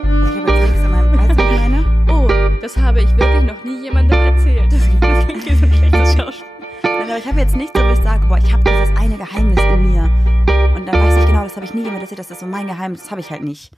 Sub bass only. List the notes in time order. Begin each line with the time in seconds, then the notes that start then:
0.03 G1
0.49 A#1
0.74 G1
0.94 A#1
1.40 G1
1.85 A1
2.31 G1
2.76 A#1
3.22 C2
3.93 D2
4.13 C2
4.58 A#1
5.49 D2
5.95 D2
7.31 G1
7.77 A#1
8.02 G1
8.22 A#1
8.67 G1
9.38 A1
9.58 G1
10.04 A#1
10.49 C2
10.95 D2